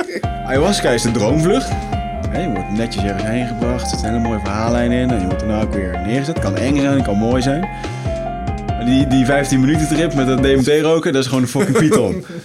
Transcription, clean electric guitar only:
0.24 1.07 G3 medium
0.66 1.71 C4 medium
0.87 1.93 F4 medium
1.08 1.28 G3 medium
1.29 1.92 G3 medium
1.71 2.77 G#3 medium
1.93 2.76 G3 medium
2.35 3.40 C4 medium
2.56 3.61 F4 loud
2.77 2.97 G3 medium
2.98 3.62 G3 medium
3.41 3.61 G#3 medium
3.62 4.45 F3 medium
4.04 5.09 C#4 medium
4.25 5.31 F4 medium
4.46 4.66 F3 medium
4.67 5.29 F3 medium
5.09 6.15 G#3 medium
5.31 6.14 F3 medium
5.73 6.78 C#4 medium
5.94 7.00 F4 loud
6.15 6.35 F3 medium
6.36 7.00 F3 medium
6.79 6.99 G#3 medium
7.00 7.83 G3 medium
7.42 8.47 C4 medium
7.63 8.69 F4 medium
7.84 8.04 G3 medium
8.05 8.68 G3 medium
8.48 9.53 G#3 medium
8.69 9.52 G3 medium
9.11 10.16 C4 medium
9.32 10.38 F4 loud
9.53 9.73 G3 medium
9.74 10.38 G3 medium
10.17 10.37 G#3 medium
10.38 10.61 F3 medium

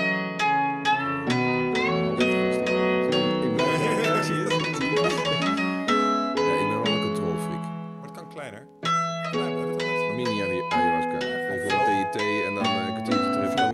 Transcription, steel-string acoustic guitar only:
0.00 1.26 C#3 medium
0.00 1.36 E3 medium
0.00 1.72 A3 medium
0.00 1.37 C#4 medium
0.00 1.27 E4 medium
1.27 4.92 B2 medium
1.27 2.17 F#4 medium
1.72 2.16 A3 medium
2.17 5.02 A3 medium
2.17 5.42 B3 medium
2.17 2.60 F#4 medium
2.62 4.92 F#4 medium
3.08 5.01 D#3 medium
4.92 5.88 G#4 medium
5.39 5.86 C#4 soft
5.87 9.32 B3 soft
5.87 8.93 C#4 soft
5.87 6.34 G#4 medium
6.35 9.34 G#4 soft
6.84 10.34 G#3 medium
8.83 12.60 E3 medium
9.32 10.74 B3 soft
9.32 11.67 E4 soft
9.32 12.72 G#4 soft
10.74 13.07 B3 soft
11.67 13.08 E4 soft
12.60 13.71 A2 medium
13.07 13.71 B3 soft
13.07 13.71 C#4 soft
13.07 13.71 E4 soft

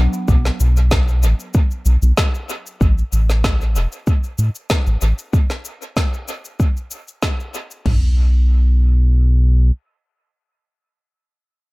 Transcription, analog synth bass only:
0.28 0.50 B1 loud
0.60 1.24 B1 medium
1.23 1.34 A1 loud
1.86 1.97 B1 medium
2.02 2.13 B1 loud
2.81 3.03 A1 medium
3.13 3.76 A1 medium
3.75 3.87 E1 medium
4.39 4.50 A2 medium
4.87 4.97 A1 medium
5.02 5.13 A1 medium
7.86 9.71 B1 medium

